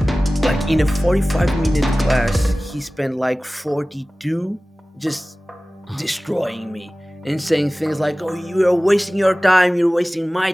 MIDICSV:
0, 0, Header, 1, 5, 480
1, 0, Start_track
1, 0, Tempo, 348837
1, 1556, Time_signature, 4, 2, 24, 8
1, 13090, End_track
2, 0, Start_track
2, 0, Title_t, "Analog synth pad"
2, 0, Program_c, 0, 89
2, 0, Note_on_c, 0, 55, 90
2, 0, Note_on_c, 0, 62, 78
2, 0, Note_on_c, 0, 74, 80
2, 0, Note_on_c, 0, 79, 78
2, 3456, Note_off_c, 0, 55, 0
2, 3473, Note_on_c, 0, 55, 86
2, 3475, Note_off_c, 0, 62, 0
2, 3476, Note_off_c, 0, 74, 0
2, 3478, Note_off_c, 0, 79, 0
2, 3661, Note_on_c, 0, 62, 90
2, 3673, Note_on_c, 0, 79, 86
2, 3982, Note_on_c, 0, 74, 72
2, 13090, Note_off_c, 0, 55, 0
2, 13090, Note_off_c, 0, 62, 0
2, 13090, Note_off_c, 0, 74, 0
2, 13090, Note_off_c, 0, 79, 0
2, 13090, End_track
3, 0, Start_track
3, 0, Title_t, "808-style bass"
3, 0, Program_c, 1, 38
3, 0, Note_on_c, 1, 31, 96
3, 1060, Note_off_c, 1, 31, 0
3, 1079, Note_on_c, 1, 31, 98
3, 2021, Note_off_c, 1, 31, 0
3, 2276, Note_on_c, 1, 29, 100
3, 3220, Note_off_c, 1, 29, 0
3, 3233, Note_on_c, 1, 34, 99
3, 3459, Note_off_c, 1, 34, 0
3, 13090, End_track
4, 0, Start_track
4, 0, Title_t, "Struck metal"
4, 1213, Note_on_c, 9, 77, 37
4, 1350, Note_off_c, 9, 77, 0
4, 1790, Note_on_c, 9, 77, 36
4, 1928, Note_off_c, 9, 77, 0
4, 2891, Note_on_c, 9, 77, 66
4, 3029, Note_off_c, 9, 77, 0
4, 3133, Note_on_c, 9, 77, 40
4, 3271, Note_off_c, 9, 77, 0
4, 3710, Note_on_c, 9, 77, 33
4, 3848, Note_off_c, 9, 77, 0
4, 5054, Note_on_c, 9, 77, 35
4, 5192, Note_off_c, 9, 77, 0
4, 6970, Note_on_c, 9, 77, 34
4, 7108, Note_off_c, 9, 77, 0
4, 7553, Note_on_c, 9, 77, 33
4, 7691, Note_off_c, 9, 77, 0
4, 8892, Note_on_c, 9, 77, 32
4, 9029, Note_off_c, 9, 77, 0
4, 10814, Note_on_c, 9, 77, 31
4, 10952, Note_off_c, 9, 77, 0
4, 11394, Note_on_c, 9, 77, 32
4, 11531, Note_off_c, 9, 77, 0
4, 12732, Note_on_c, 9, 77, 33
4, 12870, Note_off_c, 9, 77, 0
4, 13090, End_track
5, 0, Start_track
5, 0, Title_t, "Drums"
5, 15, Note_on_c, 9, 36, 62
5, 113, Note_on_c, 9, 38, 59
5, 152, Note_off_c, 9, 36, 0
5, 251, Note_off_c, 9, 38, 0
5, 354, Note_on_c, 9, 42, 67
5, 491, Note_on_c, 9, 46, 70
5, 492, Note_off_c, 9, 42, 0
5, 593, Note_on_c, 9, 38, 112
5, 628, Note_off_c, 9, 46, 0
5, 730, Note_off_c, 9, 38, 0
5, 835, Note_on_c, 9, 46, 41
5, 972, Note_off_c, 9, 46, 0
5, 1312, Note_on_c, 9, 42, 68
5, 1450, Note_off_c, 9, 42, 0
5, 1790, Note_on_c, 9, 46, 67
5, 1928, Note_off_c, 9, 46, 0
5, 1933, Note_on_c, 9, 36, 60
5, 2031, Note_on_c, 9, 38, 59
5, 2071, Note_off_c, 9, 36, 0
5, 2168, Note_off_c, 9, 38, 0
5, 2269, Note_on_c, 9, 42, 66
5, 2407, Note_off_c, 9, 42, 0
5, 2409, Note_on_c, 9, 46, 73
5, 2510, Note_on_c, 9, 38, 118
5, 2547, Note_off_c, 9, 46, 0
5, 2647, Note_off_c, 9, 38, 0
5, 2652, Note_on_c, 9, 46, 37
5, 2752, Note_on_c, 9, 38, 64
5, 2752, Note_on_c, 9, 42, 84
5, 2789, Note_off_c, 9, 46, 0
5, 2890, Note_off_c, 9, 38, 0
5, 2890, Note_off_c, 9, 42, 0
5, 2891, Note_on_c, 9, 46, 18
5, 2912, Note_off_c, 9, 46, 0
5, 2912, Note_on_c, 9, 46, 25
5, 2958, Note_off_c, 9, 46, 0
5, 2958, Note_on_c, 9, 46, 33
5, 3096, Note_off_c, 9, 46, 0
5, 3133, Note_on_c, 9, 42, 37
5, 3230, Note_off_c, 9, 42, 0
5, 3230, Note_on_c, 9, 37, 66
5, 3230, Note_on_c, 9, 42, 74
5, 3232, Note_on_c, 9, 36, 61
5, 3368, Note_off_c, 9, 37, 0
5, 3368, Note_off_c, 9, 42, 0
5, 3369, Note_off_c, 9, 36, 0
5, 3369, Note_on_c, 9, 37, 75
5, 3507, Note_off_c, 9, 37, 0
5, 3710, Note_on_c, 9, 42, 75
5, 3848, Note_off_c, 9, 42, 0
5, 4191, Note_on_c, 9, 42, 65
5, 4328, Note_off_c, 9, 42, 0
5, 4672, Note_on_c, 9, 42, 79
5, 4810, Note_off_c, 9, 42, 0
5, 5153, Note_on_c, 9, 42, 70
5, 5290, Note_off_c, 9, 42, 0
5, 5633, Note_on_c, 9, 42, 73
5, 5771, Note_off_c, 9, 42, 0
5, 6112, Note_on_c, 9, 42, 66
5, 6249, Note_off_c, 9, 42, 0
5, 6592, Note_on_c, 9, 42, 82
5, 6730, Note_off_c, 9, 42, 0
5, 7072, Note_on_c, 9, 42, 68
5, 7209, Note_off_c, 9, 42, 0
5, 7553, Note_on_c, 9, 42, 76
5, 7691, Note_off_c, 9, 42, 0
5, 8036, Note_on_c, 9, 42, 63
5, 8173, Note_off_c, 9, 42, 0
5, 8513, Note_on_c, 9, 42, 78
5, 8650, Note_off_c, 9, 42, 0
5, 8993, Note_on_c, 9, 42, 64
5, 9131, Note_off_c, 9, 42, 0
5, 9473, Note_on_c, 9, 42, 70
5, 9611, Note_off_c, 9, 42, 0
5, 9951, Note_on_c, 9, 42, 61
5, 10089, Note_off_c, 9, 42, 0
5, 10432, Note_on_c, 9, 42, 74
5, 10570, Note_off_c, 9, 42, 0
5, 10814, Note_on_c, 9, 42, 33
5, 10911, Note_off_c, 9, 42, 0
5, 10911, Note_on_c, 9, 42, 65
5, 11048, Note_off_c, 9, 42, 0
5, 11394, Note_on_c, 9, 42, 71
5, 11531, Note_off_c, 9, 42, 0
5, 11871, Note_on_c, 9, 42, 62
5, 12008, Note_off_c, 9, 42, 0
5, 12352, Note_on_c, 9, 42, 73
5, 12490, Note_off_c, 9, 42, 0
5, 12833, Note_on_c, 9, 42, 64
5, 12970, Note_off_c, 9, 42, 0
5, 13090, End_track
0, 0, End_of_file